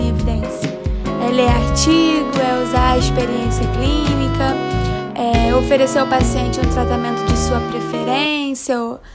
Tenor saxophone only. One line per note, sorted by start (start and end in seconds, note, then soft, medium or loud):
0.00 0.60 D#4 medium
1.07 2.37 C#4 loud
2.35 3.03 E4 medium
3.01 3.20 F#4 loud
3.20 3.88 F#4 medium
3.86 4.51 E4 loud
4.50 5.09 F#4 loud
5.34 5.79 G#4 loud
5.78 6.23 E4 loud
6.21 6.66 F#4 loud
6.64 7.92 G4 loud
7.93 8.26 D#4 medium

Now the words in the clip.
em evidência? É ler artigo, é usar a experiência clínica, é oferecer ao paciente um tratamento de sua preferência.